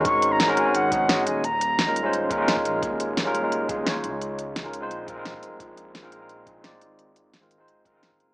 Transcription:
<<
  \new Staff \with { instrumentName = "Flute" } { \time 4/4 \key dis \minor \tempo 4 = 173 cis'''8. ais''8. gis''8 fis''4. gis''8 | ais''2 r2 | r1 | r1 |
r1 | r1 | }
  \new Staff \with { instrumentName = "Tine electric piano" } { \time 4/4 \key dis \minor <gis cis' dis' fis' ais'>4~ <gis cis' dis' fis' ais'>16 <gis cis' dis' fis' ais'>8 <gis cis' dis' fis' ais'>8. <gis cis' dis' fis' gis'>8 <gis cis' dis' fis' dis''>4 | r4 r16 <gis cis' dis' eis' ais'>8 <gis cis' dis' eis' bis'>8. <gis cis' dis' eis' ais'>16 <gis cis' dis' eis' ais'>4~ <gis cis' dis' eis' ais'>16~ | <gis cis' dis' eis' ais'>4~ <gis cis' dis' eis' ais'>16 <gis cis' dis' eis' ais'>8 <gis cis' dis' eis' ais'>8. <gis cis' dis' eis' gis'>8 <gis cis' dis' eis' cis''>4~ | <gis cis' dis' eis' cis''>4~ <gis cis' dis' eis' cis''>16 <gis cis' dis' eis' ais'>8 <gis bis dis' eis' bis'>8. <gis bis dis' eis' ais'>16 <gis bis dis' eis' ais'>4~ <gis bis dis' eis' ais'>16~ |
<gis bis dis' eis' ais'>4~ <gis bis dis' eis' ais'>16 <gis bis dis' eis' ais'>8 <gis bis dis' eis' ais'>8. <gis bis dis' eis' gis'>8 <gis bis dis' eis' d''>4~ | <gis bis dis' eis' d''>4~ <gis bis dis' eis' d''>16 <gis bis dis' eis' ais'>8 <gis bis dis' eis' bis'>8. <gis bis dis' eis' ais'>16 <gis bis dis' eis' ais'>4~ <gis bis dis' eis' ais'>16 | }
  \new Staff \with { instrumentName = "Detuned saw bass" } { \clef bass \time 4/4 \key dis \minor gis,,2.~ gis,,8 dis,,8~ | dis,,2.~ dis,,8 ais,,8 | dis,,2.~ dis,,8 cis,8~ | cis,2 ais,,4. eis,,8 |
ais,,2.~ ais,,8 gis,,8~ | gis,,2.~ gis,,8 eis,,8 | }
  \new DrumStaff \with { instrumentName = "Drums" } \drummode { \time 4/4 <hh bd>8 hh8 <hh sn>8 hh8 hh8 <hh bd>8 <hh sn>8 hh8 | hh8 hh8 <hh sn>8 hh8 hh8 <hh bd>8 <hh sn>16 bd16 hh8 | <hh bd>8 hh8 <hh sn>8 hh8 hh8 <hh bd>8 <hh sn>8 hh8 | hh8 hh8 <hh sn>8 hh8 hh8 <hh bd>8 <hh sn>16 bd16 hh8 |
<hh bd>8 hh8 <hh sn>8 hh8 hh8 <hh bd>8 <hh sn>8 hh8 | hh8 hh8 <hh sn>8 hh8 hh8 <hh bd>8 <hh sn>16 bd16 hh8 | }
>>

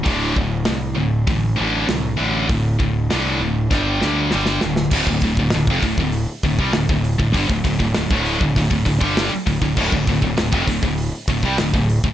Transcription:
<<
  \new Staff \with { instrumentName = "Distorted electric guitar" } { \clef bass \time 4/4 \key g \dorian \tempo 4 = 99 <d, a, d>8 <d, a,>8 <d, a,>8 <d, a,>8 <d, a,>8 <d, a, d>8 <d, a,>8 <d, a, d>8 | <d, a,>8 <d, a,>8 <d, a, d>8 <d, a,>8 <g, d g>8 <g, d g>8 <g, d g>8 <g, d>8 | <d, a,>16 <d, a,>16 <d, a,>16 <d, a,>16 <d, a,>16 <f, c>16 <d, a,>16 <d, a,>8 r16 <d, a,>16 <c g>16 <d, a,>16 <d, a,>8 <d, a,>16 | <g, d>16 <d, a,>16 <d, a,>16 <d, a,>16 <d, a,>16 <d, a, d>8 <d, a,>16 <d, a,>16 <d, a,>16 <d, a,>16 <g, d g>8 r16 <d, a,>16 <d, a,>16 |
<d, a,>16 <d, a,>16 <d, a,>16 <d, a,>16 <d, a,>16 <f, c>16 <d, a,>16 <d, a,>8 r16 <d, a,>16 <c g>16 <d, a,>16 <d, a,>8 <d, a,>16 | }
  \new Staff \with { instrumentName = "Fingered electric bass" } { \clef bass \time 4/4 \key g \dorian d,,8 d,,8 c,8 d,,8 a,,8 a,,8 c,8 a,,8 | d,,8 d,,8 c,8 d,,8 g,,8 d,8 g,,8 d,,8 | d,,16 d,,16 d,,16 d,,16 d,,16 f,,16 d,,16 d,,8 r16 d,,16 c,16 d,,16 d,,8 d,,16 | g,,16 d,,16 d,,16 d,,16 d,,16 d,,8 d,,16 d,,16 d,,16 d,,16 g,,8 r16 d,,16 d,,16 |
d,,16 d,,16 d,,16 d,,16 d,,16 f,,16 d,,16 d,,8 r16 d,,16 c,16 d,,16 d,,8 d,,16 | }
  \new DrumStaff \with { instrumentName = "Drums" } \drummode { \time 4/4 <hho bd>8 bd8 <hho sn>4 <hho bd>4 <hho sn>4 | <hho bd>8 bd8 <hho sn>4 <bd sn>8 sn8 sn16 sn16 sn16 sn16 | <cymc bd>16 bd16 <hho bd>16 bd16 <hho sn>16 bd16 <hho bd>16 bd16 hho8 <hho bd>16 bd16 <hho sn>16 bd16 hho16 bd16 | <hho bd>16 bd16 <hho bd>16 bd16 <hho sn>16 bd16 hho16 bd16 <hho bd>16 bd16 <hho bd>16 bd16 <hho sn>8 <hho bd>16 bd16 |
<cymc bd>16 bd16 <hho bd>16 bd16 <hho sn>16 bd16 <hho bd>16 bd16 hho8 <hho bd>16 bd16 <hho sn>16 bd16 hho16 bd16 | }
>>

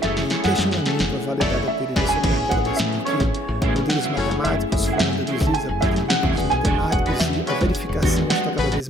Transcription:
<<
  \new Staff \with { instrumentName = "Grand piano" } { \time 4/4 \key a \major \tempo 4 = 109 e''8. fis''4.~ fis''16 d''8 e''8. gis''16~ | gis''8 fis''8 e''8 cis''4 r8 fis''4 | e''8.~ e''32 fis''32 e''8.~ e''32 a''32 gis''8 e''8 fis''8. gis''16~ | gis''8 fis''8 e''8 cis''4 r8 fis''4 | }
  \new Staff \with { instrumentName = "Horn section" } { \time 4/4 \key a \major <a e' fis' a'>16 r4 r16 <a e' fis' a'>16 r8. <a e' fis' a'>8 r8 <b e' gis' b'>8 | r8. <cis' a' cis''>16 r8 <cis' a' cis''>16 r4. r16 <cis' a' cis''>8 | r1 | r8. <b fis' gis' b'>16 r8 <b fis' gis' b'>16 r4. r16 <b fis' gis' b'>8 | }
  \new Staff \with { instrumentName = "Clean electric guitar" } { \time 4/4 \key a \major <e' a' cis''>16 r16 <e' a' cis''>16 <e' a' e''>16 r4. <e' a' cis''>8 r8 <d' gis' d''>8 | <cis' e' gis'>16 r8 <cis' e' gis'>16 r8 <cis' e' gis'>16 r8. <cis' e' gis'>16 r8 <cis' e' gis'>16 <a e' gis'>16 r16 | <a e' gis'>16 r8 <a e' gis'>16 r8 <a e' gis'>16 r8. <a e' gis'>16 r8 <a e' gis'>16 r8 | <gis d' fis'>16 r8 <gis d' fis'>16 r8 <gis d' fis'>16 r8. <gis d' fis'>16 r16 <gis d' fis'>16 r8 <gis d' fis'>16 | }
  \new Staff \with { instrumentName = "Tine electric piano" } { \time 4/4 \key a \major <a cis' e' gis'>8 <a cis' e' gis'>16 <gis a cis' e' gis'>4~ <gis a cis' e' gis'>16 r8 <a cis' e'>8 r8 <cis' d' fis' gis'>8 | <b cis' e' gis'>8 <b cis' e' gis'>4.~ <b cis' e' gis'>16 r16 <b cis' e' fis' gis'>4 <a cis' e' fis' gis'>8~ | <a cis' e' fis' gis'>16 r16 <gis a cis' e' gis'>4.~ <gis a cis' e' gis'>16 r16 <a cis' e' g' gis'>4 <b d' fis' gis'>8~ | <b d' fis' gis'>16 r16 <b d' fis' gis'>4.~ <b d' fis' gis'>16 r16 <b d' fis' g' gis'>4~ <b d' fis' g' gis'>16 r16 | }
  \new Staff \with { instrumentName = "Fretless electric bass" } { \clef bass \time 4/4 \key a \major fis,,8 r16 fis,16 fis,8 r16 fis,,16 r8 fis,,8 r8 e,,8 | a,,8 a,,8 a,8 r16 a,,16 r16 a,,16 a,8 r8 fis,,8 | fis,,8 fis,,8 fis,8 r16 cis,16 r16 fis,,16 fis,8 r16 e,16 e,,16 b,,16 | e,,8 e,,8 e,8 r16 e,,16 r16 e,,16 e,8 r8 a,,8 | }
  \new DrumStaff \with { instrumentName = "Drums" } \drummode { \time 4/4 <hh sn>16 <hh sn>16 <hh sn>16 <hh sn>16 <hh sn>16 <hh sn>16 <hh sn>16 <hh sn>16 r8 <cymc bd sn>8 r8 <cymc bd sn>8 | <cymc hh bd>8 <hh bd>16 hh16 <hh sn>16 <hh sn>16 hh16 <hh bd sn>16 hh8 <hh bd>16 <hh sn>16 <hh sn>8 hho16 <hh sn>16 | hh8 <hh bd>16 hh16 <hh sn>16 <hh sn>16 hh16 <hh bd sn>16 hh8 <hh bd>16 <hh sn>16 <hh sn>16 bd16 hho16 <hh sn>16 | <hh bd>8 <hh bd>16 hh16 <hh sn>16 <hh sn>16 hh16 <hh bd sn>16 hh8 <hh bd>16 <hh sn>16 <hh sn>8 hho16 <hh sn>16 | }
>>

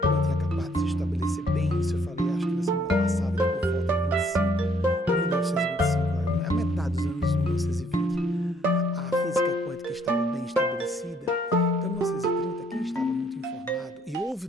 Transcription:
<<
  \new Staff \with { instrumentName = "Steel pan" } { \time 12/8 \key f \major \tempo 4. = 84 a'2 r2. r8 a'8 | bes'4 c''4 d''8 e''8 d''4 c''8 bes'8 d''8 e''8 | f''1~ f''4 r4 | d''4 c''8 c''4. d''4 c''4. bes'8 |
a'4 g'8 a'2 r2 r8 | }
  \new Staff \with { instrumentName = "Balafon" } { \time 12/8 \key f \major << { a'4 e'4. d'4 f'4. e'4 | d''4 a'4. g'4 bes'4. a'4 | a'4 e4. d'4 f'4. e'4~ | e'8 r2 bes'4 r8 e''4. f''8~ |
f''8 r2 bes4 r8 f''4. g''8 | } \\ { d4 r8 d'4 r8 d4 r8 d'4 r8 | g4 r8 g'4 r8 g4 r8 g'4 r8 | d4 r8 d'4 r8 d4 r8 d'4 r8 | f4 r8 f'4 r8 bes4 r8 bes'4 r8 |
f4 r8 f'4 r8 c'4 r8 c''4 r8 | } >> }
  \new Staff \with { instrumentName = "Fingered electric bass" } { \clef bass \time 12/8 \key f \major f,4. f,4. f,4. f4. | f,4. f,4. f,4. f4. | f,4. f,4. f,4. f4. | r1. |
r1. | }
>>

